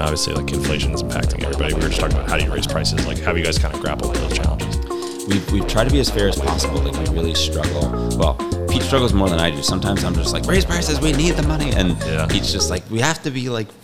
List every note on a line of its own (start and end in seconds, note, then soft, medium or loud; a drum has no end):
0.00 1.22 C#4 medium
0.00 1.22 F4 medium
0.00 1.22 G#4 medium
0.00 1.22 C5 medium
0.06 closed hi-hat medium
0.06 shaker medium
0.24 shaker soft
0.36 0.80 C#2 loud
0.36 0.47 F4 medium
0.36 closed hi-hat medium
0.53 0.61 F4 medium
0.53 shaker medium
0.65 snare loud
0.65 closed hi-hat medium
0.65 shaker medium
0.82 1.21 A#1 loud
0.82 kick medium
0.82 closed hi-hat medium
0.82 shaker soft
0.94 1.30 F4 medium
1.12 closed hi-hat medium
1.12 shaker medium
1.22 1.38 D#1 medium
1.22 kick loud
1.22 closed hi-hat medium
1.22 shaker medium
1.40 1.67 C#2 loud
1.40 snare medium
1.40 shaker soft
1.53 closed hi-hat medium
1.70 2.54 F#1 loud
1.70 closed hi-hat soft
1.70 shaker medium
1.82 snare loud
1.82 closed hi-hat medium
1.82 shaker medium
1.98 2.24 C#4 medium
1.98 2.24 F4 medium
1.98 2.24 F#4 medium
1.98 2.24 A#4 loud
1.98 closed hi-hat soft
1.98 shaker soft
2.11 kick loud
2.11 snare soft
2.11 closed hi-hat medium
2.28 snare medium
2.28 shaker medium
2.40 kick medium
2.40 closed hi-hat medium
2.40 shaker medium
2.57 2.96 G#1 loud
2.57 shaker soft
2.69 3.16 C#5 medium
2.69 closed hi-hat medium
2.86 shaker medium
2.98 3.13 A#1 loud
2.98 snare loud
2.98 closed hi-hat medium
2.98 shaker medium
3.15 3.54 D#2 loud
3.15 closed hi-hat medium
3.15 shaker soft
3.28 3.48 G#4 medium
3.45 closed hi-hat medium
3.45 shaker medium
3.57 kick loud
3.57 closed hi-hat medium
3.57 shaker medium
3.74 3.90 F4 loud
3.74 snare soft
3.74 shaker soft
3.86 4.00 A#1 loud
3.86 closed hi-hat medium
4.03 4.42 A#1 loud
4.03 4.11 F4 medium
4.03 closed hi-hat soft
4.03 shaker medium
4.14 4.26 F4 medium
4.14 snare loud
4.14 closed hi-hat medium
4.14 shaker medium
4.31 4.38 C#4 medium
4.31 4.38 F4 medium
4.31 4.38 F#4 medium
4.31 4.38 A#4 loud
4.31 closed hi-hat soft
4.31 shaker soft
4.44 4.71 G#1 medium
4.44 kick loud
4.44 closed hi-hat medium
4.61 5.45 C#4 medium
4.61 5.45 F4 medium
4.61 5.45 F#4 medium
4.61 5.45 A#4 medium
4.61 snare soft
4.61 shaker medium
4.73 kick medium
4.73 closed hi-hat medium
4.73 shaker medium
4.90 4.98 F4 medium
4.90 shaker soft
5.02 5.13 F4 medium
5.02 closed hi-hat medium
5.07 closed hi-hat medium
5.11 closed hi-hat soft
5.15 closed hi-hat soft
5.19 closed hi-hat soft
5.19 shaker medium
5.23 closed hi-hat soft
5.26 closed hi-hat soft
5.29 snare loud
5.29 closed hi-hat soft
5.29 shaker medium
5.32 closed hi-hat medium
5.48 5.88 C#4 medium
5.48 5.88 F4 medium
5.48 5.88 F#4 medium
5.48 5.88 A#4 medium
5.48 kick medium
5.48 closed hi-hat medium
5.48 shaker soft
5.60 5.88 D#1 medium
5.60 5.71 F4 medium
5.77 5.85 F4 medium
5.77 closed hi-hat medium
5.77 shaker medium
5.89 6.04 A#1 loud
5.89 kick loud
5.89 closed hi-hat medium
5.89 shaker medium
6.07 6.33 G#1 loud
6.07 snare soft
6.07 shaker soft
6.19 closed hi-hat medium
6.36 7.21 C#2 loud
6.36 closed hi-hat soft
6.36 shaker medium
6.47 snare loud
6.47 closed hi-hat medium
6.47 shaker medium
6.64 6.90 C#4 medium
6.64 6.90 F4 medium
6.64 6.90 G#4 medium
6.64 6.90 C5 loud
6.64 closed hi-hat soft
6.64 shaker soft
6.77 kick loud
6.77 snare soft
6.77 closed hi-hat medium
6.93 7.00 C#4 medium
6.93 7.00 F4 medium
6.93 7.00 G#4 medium
6.93 7.00 C5 medium
6.93 snare soft
6.93 shaker medium
7.05 kick medium
7.05 closed hi-hat medium
7.05 shaker medium
7.23 7.62 D#2 loud
7.23 shaker soft
7.35 7.81 C#5 medium
7.35 closed hi-hat medium
7.52 shaker medium
7.64 7.79 F2 loud
7.64 snare loud
7.64 closed hi-hat medium
7.64 shaker medium
7.81 8.21 A#1 medium
7.81 closed hi-hat medium
7.81 shaker soft
7.93 8.14 G#4 medium
8.11 closed hi-hat medium
8.11 shaker medium
8.22 kick loud
8.22 closed hi-hat medium
8.22 shaker medium
8.39 8.56 F4 medium
8.39 snare medium
8.39 shaker soft
8.51 8.66 F2 loud
8.51 closed hi-hat medium
8.68 9.08 F2 loud
8.68 8.85 F4 medium
8.68 shaker medium
8.75 closed hi-hat soft
8.81 snare loud
8.81 closed hi-hat medium
8.81 shaker medium
8.97 9.04 C#4 medium
8.97 9.04 F4 medium
8.97 9.04 G#4 medium
8.97 9.04 C5 loud
8.97 closed hi-hat soft
8.97 shaker soft
9.10 9.37 D#2 medium
9.10 kick loud
9.10 closed hi-hat medium
9.26 10.54 C#4 medium
9.26 10.54 F4 medium
9.26 10.54 G#4 medium
9.26 10.54 C5 medium
9.26 snare medium
9.26 shaker medium
9.39 closed hi-hat medium
9.39 shaker medium
9.56 shaker soft
9.68 10.12 C#2 medium
9.68 9.79 F4 medium
9.68 closed hi-hat medium
9.85 9.93 F4 medium
9.85 shaker medium
9.97 snare loud
9.97 closed hi-hat medium
9.97 shaker medium
10.14 10.53 A#1 medium
10.14 kick medium
10.14 closed hi-hat medium
10.14 shaker soft
10.26 10.62 F4 medium
10.43 closed hi-hat medium
10.43 shaker medium
10.55 10.70 D#1 loud
10.55 kick loud
10.55 closed hi-hat medium
10.55 shaker medium
10.72 10.99 C#2 medium
10.72 snare medium
10.72 shaker soft
10.85 closed hi-hat medium
11.01 11.86 F#1 loud
11.01 closed hi-hat soft
11.01 shaker medium
11.13 snare loud
11.13 closed hi-hat medium
11.13 shaker medium
11.30 11.56 C#4 medium
11.30 11.56 F4 medium
11.30 11.56 F#4 medium
11.30 11.56 A#4 loud
11.30 closed hi-hat soft
11.30 shaker soft
11.34 closed hi-hat soft
11.37 closed hi-hat soft
11.40 kick loud
11.40 snare soft
11.40 closed hi-hat soft
11.43 closed hi-hat medium
11.47 closed hi-hat soft
11.51 closed hi-hat soft
11.56 closed hi-hat soft
11.60 snare medium
11.60 shaker medium
11.71 kick medium
11.71 closed hi-hat medium
11.71 shaker medium
11.89 12.28 G#1 loud
11.89 shaker soft
12.01 12.47 C#5 medium
12.01 closed hi-hat medium
12.18 shaker medium
12.30 12.45 A#1 loud
12.30 snare loud
12.30 closed hi-hat medium
12.30 shaker medium
12.48 12.78 D#2 loud
12.48 closed hi-hat medium
12.48 shaker soft
12.59 12.78 G#4 medium